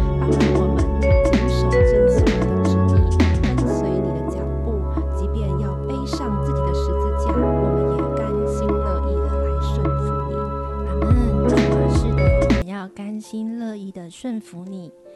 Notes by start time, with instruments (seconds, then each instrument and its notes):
Already playing: detuned saw bass C#2, upright piano A3 C#4 F#4 A4, ambient pad F#4 C#5 A5 C#6
0.28 upright piano A3 C#4
0.32 upright piano F#4 A4, shaker
0.40 snare
0.55 cross-stick, shaker
0.79 kick, cross-stick, shaker
1.02 vibraphone C#5, shaker
1.11 detuned saw bass B1, vibraphone C#5, kick
1.25 cross-stick, shaker
1.33 snare
1.48 shaker
1.71 vibraphone B4, shaker
1.80 kick
2.14 upright piano A3 C#4, kick, shaker
2.19 upright piano F#4 A4
2.26 snare
2.41 cross-stick, shaker
2.50 detuned saw bass F#2
2.65 cross-stick, shaker
2.88 shaker
2.97 detuned saw bass E2, kick
3.11 shaker
3.20 snare
3.34 kick, shaker
3.43 detuned saw bass B1, snare
3.58 upright piano B3, cross-stick, shaker
3.64 detuned saw bass C#2, upright piano D#4 E4, ambient pad G#4 C#5 B5 E6
3.69 upright piano G#4
4.28 cross-stick
4.97 cross-stick
6.13 cross-stick
7.29 cross-stick
7.34 upright piano B3 D#4
7.39 upright piano E4 G#4
7.99 cross-stick
8.69 cross-stick
9.85 cross-stick
11.02 cross-stick
11.10 detuned saw bass C#2, ambient pad G#4 C#5 B5 E6, kick
11.44 upright piano B3 D#4
11.49 upright piano E4 G#4, shaker
11.57 snare
11.72 cross-stick, shaker
11.95 kick, cross-stick, shaker
12.18 vibraphone C#5
12.27 detuned saw bass B1, vibraphone C#5, kick
12.42 cross-stick, shaker
12.50 snare